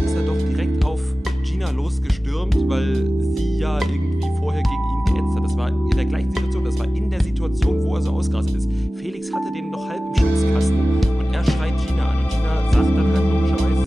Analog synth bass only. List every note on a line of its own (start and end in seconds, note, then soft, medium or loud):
0.00 0.84 D2 medium
0.82 1.20 C2 medium
1.25 2.06 C2 medium
2.10 2.54 A1 medium
2.52 3.33 D2 medium
3.38 3.82 A1 medium
3.81 4.67 E2 medium
4.65 5.04 A1 medium
5.08 5.89 D2 loud
5.93 6.31 C2 medium
6.36 7.16 C2 medium
7.21 7.59 A1 medium
7.63 8.50 D2 medium
8.49 8.87 A1 medium
10.18 10.99 D2 loud
11.03 11.84 B1 medium
11.89 12.27 C2 loud
12.31 12.75 A1 medium
12.74 13.54 D2 loud
13.59 13.84 C2 medium